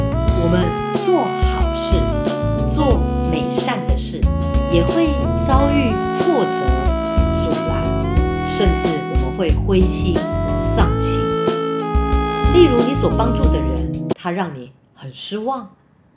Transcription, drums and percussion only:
0.12 floor tom medium
0.28 kick loud
0.28 crash medium
0.61 closed hi-hat medium
0.77 closed hi-hat soft
0.94 snare loud
0.94 closed hi-hat medium
1.26 closed hi-hat medium
1.42 kick medium
1.42 closed hi-hat soft
1.60 kick medium
1.60 closed hi-hat medium
1.92 kick medium
1.92 closed hi-hat medium
2.08 closed hi-hat soft
2.25 snare medium
2.25 closed hi-hat medium
2.41 closed hi-hat soft
2.58 closed hi-hat medium
2.74 closed hi-hat soft
2.90 kick loud
2.90 closed hi-hat medium
3.07 closed hi-hat soft
3.24 closed hi-hat medium
3.41 closed hi-hat soft
3.56 snare loud
3.56 closed hi-hat medium
3.89 kick medium
3.89 closed hi-hat medium
4.06 closed hi-hat soft
4.22 kick medium
4.22 closed hi-hat medium
4.40 snare soft
4.54 kick medium
4.54 closed hi-hat medium
4.71 closed hi-hat medium
4.87 snare medium
4.87 closed hi-hat medium
5.04 closed hi-hat soft
5.21 closed hi-hat medium
5.37 closed hi-hat medium
5.53 kick loud
5.53 closed hi-hat medium
5.70 closed hi-hat soft
5.86 closed hi-hat medium
6.03 closed hi-hat soft
6.19 snare loud
6.19 closed hi-hat medium
6.52 closed hi-hat medium
6.68 kick medium
6.68 closed hi-hat soft
6.86 kick medium
6.86 closed hi-hat medium
7.04 snare soft
7.17 kick medium
7.17 closed hi-hat medium
7.35 closed hi-hat soft
7.50 snare medium
7.50 closed hi-hat medium
7.68 closed hi-hat soft
7.84 closed hi-hat medium
8.00 closed hi-hat soft
8.17 kick loud
8.17 closed hi-hat medium
8.51 closed hi-hat medium
8.66 kick medium
8.66 closed hi-hat soft
8.83 snare loud
8.83 closed hi-hat medium
9.00 closed hi-hat soft
9.15 kick medium
9.15 snare soft
9.15 closed hi-hat medium
9.33 closed hi-hat soft
9.49 kick medium
9.49 closed hi-hat medium
9.81 kick medium
9.81 closed hi-hat medium
9.98 closed hi-hat soft
10.14 snare loud
10.14 closed hi-hat medium
10.31 closed hi-hat soft
10.48 closed hi-hat medium
10.64 closed hi-hat soft
10.80 kick loud
10.80 closed hi-hat medium
11.13 closed hi-hat medium
11.29 closed hi-hat soft
11.46 snare loud
11.46 closed hi-hat medium
11.79 closed hi-hat medium
11.95 kick medium
11.95 closed hi-hat soft
12.12 kick medium
12.12 closed hi-hat medium
12.28 closed hi-hat soft
12.44 kick medium
12.44 closed hi-hat medium
12.61 closed hi-hat soft
12.77 snare loud
12.77 closed hi-hat medium
12.95 closed hi-hat soft
13.11 closed hi-hat medium
13.27 closed hi-hat medium
13.43 kick loud
13.43 closed hi-hat medium
13.77 closed hi-hat medium
13.94 closed hi-hat soft
14.10 closed hi-hat medium

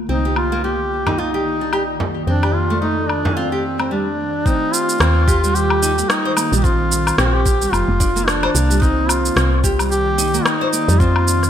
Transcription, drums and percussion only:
0.36 low woodblock medium
1.07 frame drum medium
1.07 low woodblock medium
1.73 low woodblock medium
2.00 frame drum medium
2.43 low woodblock medium
3.10 low woodblock medium
3.25 frame drum medium
3.80 low woodblock medium
4.46 kick loud
4.46 cabasa soft
4.74 cabasa medium
4.89 cabasa soft
5.00 cross-stick loud
5.00 cabasa soft
5.00 low woodblock medium
5.28 kick loud
5.28 cabasa medium
5.44 cabasa soft
5.55 cabasa soft
5.70 low woodblock medium
5.83 cabasa medium
5.99 cabasa soft
6.10 cross-stick loud
6.10 cabasa soft
6.37 cabasa medium
6.37 low woodblock medium
6.53 cabasa soft
6.64 kick loud
6.64 cabasa soft
6.92 cabasa medium
7.07 cross-stick soft
7.07 cabasa soft
7.07 low woodblock medium
7.18 cross-stick loud
7.18 cabasa soft
7.46 kick loud
7.46 cabasa medium
7.62 cabasa soft
7.73 cabasa soft
7.73 low woodblock medium
8.00 kick loud
8.00 cabasa medium
8.17 cabasa soft
8.28 cross-stick loud
8.28 cabasa soft
8.43 low woodblock medium
8.55 cabasa medium
8.71 cabasa soft
8.82 kick loud
8.82 cabasa soft
9.09 cabasa medium
9.09 low woodblock medium
9.26 cabasa soft
9.37 cross-stick loud
9.37 cabasa soft
9.64 kick loud
9.64 cabasa medium
9.79 cabasa soft
9.79 low woodblock medium
9.92 cabasa soft
10.19 cabasa medium
10.34 cabasa soft
10.46 cross-stick loud
10.46 cabasa soft
10.46 low woodblock medium
10.73 cabasa medium
10.89 cabasa soft
11.00 kick loud
11.00 cabasa soft
11.16 low woodblock medium
11.28 cabasa medium
11.43 cross-stick soft
11.43 cabasa soft

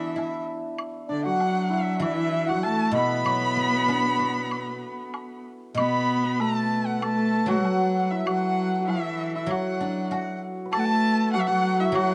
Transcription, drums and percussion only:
0.18 low woodblock soft
0.78 high woodblock medium
1.40 low woodblock soft
2.02 high woodblock medium
2.65 low woodblock soft
3.26 high woodblock medium
3.89 low woodblock medium
4.51 high woodblock medium
5.14 high woodblock soft
5.14 low woodblock soft
5.78 high woodblock medium
6.40 low woodblock soft
7.02 high woodblock medium
7.65 low woodblock soft
8.27 high woodblock medium
8.89 low woodblock medium
9.51 high woodblock medium
10.12 low woodblock soft
10.73 high woodblock medium
11.34 low woodblock medium
11.95 high woodblock medium

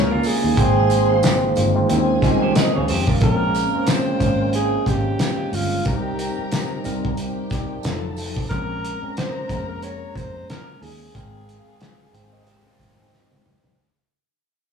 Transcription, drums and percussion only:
0.23 open hi-hat loud
0.23 tambourine medium
0.57 kick loud
0.57 closed hi-hat loud
0.90 closed hi-hat medium
0.90 tambourine medium
1.23 snare loud
1.23 closed hi-hat medium
1.23 tambourine medium
1.56 closed hi-hat medium
1.56 tambourine soft
1.89 closed hi-hat medium
1.89 tambourine medium
2.22 kick medium
2.22 snare soft
2.22 closed hi-hat medium
2.22 tambourine soft
2.56 snare loud
2.56 closed hi-hat medium
2.56 tambourine medium
2.88 open hi-hat medium
2.88 tambourine medium
3.07 kick loud
3.21 kick loud
3.21 closed hi-hat medium
3.54 closed hi-hat medium
3.54 tambourine medium
3.87 snare loud
3.87 closed hi-hat loud
3.87 tambourine loud
4.20 kick medium
4.20 closed hi-hat medium
4.20 tambourine soft
4.53 closed hi-hat medium
4.53 tambourine soft
4.86 kick medium
4.86 snare soft
4.86 closed hi-hat medium
4.86 tambourine soft
5.19 snare loud
5.19 closed hi-hat loud
5.19 tambourine medium
5.53 open hi-hat medium
5.53 tambourine medium
5.85 kick loud
5.85 closed hi-hat medium
5.85 tambourine soft
6.19 closed hi-hat medium
6.19 tambourine medium
6.52 snare loud
6.52 closed hi-hat loud
6.52 tambourine medium
6.84 closed hi-hat medium
6.84 tambourine soft
7.05 kick medium
7.17 closed hi-hat medium
7.17 tambourine soft
7.50 kick loud
7.50 snare soft
7.50 closed hi-hat medium
7.50 tambourine soft
7.83 snare loud
7.83 closed hi-hat medium
7.83 tambourine medium
8.17 open hi-hat medium
8.17 tambourine soft
8.37 kick loud
8.51 kick loud
8.51 closed hi-hat medium
8.85 closed hi-hat medium
9.17 snare loud
9.17 closed hi-hat medium
9.49 kick medium
9.49 closed hi-hat medium
9.82 closed hi-hat medium
10.16 kick medium
10.16 closed hi-hat medium
10.50 snare loud
10.50 closed hi-hat loud
10.83 open hi-hat medium
11.15 kick loud
11.15 closed hi-hat medium
11.49 closed hi-hat medium
11.81 snare loud
11.81 closed hi-hat medium
12.14 closed hi-hat medium
12.47 closed hi-hat medium
12.79 kick medium
12.79 closed hi-hat medium
13.13 snare medium
13.32 high tom medium
13.46 mid tom loud
13.64 floor tom medium

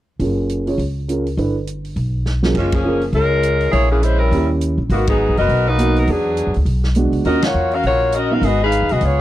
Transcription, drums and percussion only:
0.20 open hi-hat soft
0.49 closed hi-hat soft
0.67 open hi-hat soft
0.79 open hi-hat soft
1.09 closed hi-hat soft
1.26 open hi-hat soft
1.38 open hi-hat soft
1.67 closed hi-hat soft
1.85 open hi-hat soft
1.96 open hi-hat soft
2.26 snare soft
2.43 snare medium
2.55 kick medium
2.55 crash medium
2.72 kick medium
2.72 ride medium
3.01 open hi-hat soft
3.13 open hi-hat soft
3.43 closed hi-hat medium
3.60 open hi-hat soft
3.73 open hi-hat soft
4.03 closed hi-hat soft
4.32 open hi-hat soft
4.61 closed hi-hat soft
4.90 open hi-hat soft
5.07 kick medium
5.07 ride medium
5.37 open hi-hat soft
5.49 open hi-hat soft
5.79 closed hi-hat medium
5.96 open hi-hat soft
6.07 open hi-hat soft
6.37 closed hi-hat soft
6.54 open hi-hat soft
6.66 open hi-hat soft
6.84 snare soft
6.95 closed hi-hat soft
7.13 open hi-hat soft
7.25 open hi-hat soft
7.42 snare medium
7.42 ride medium
7.71 open hi-hat soft
7.83 open hi-hat soft
8.12 closed hi-hat soft
8.43 open hi-hat soft
8.72 closed hi-hat soft
8.89 open hi-hat soft
9.01 open hi-hat soft

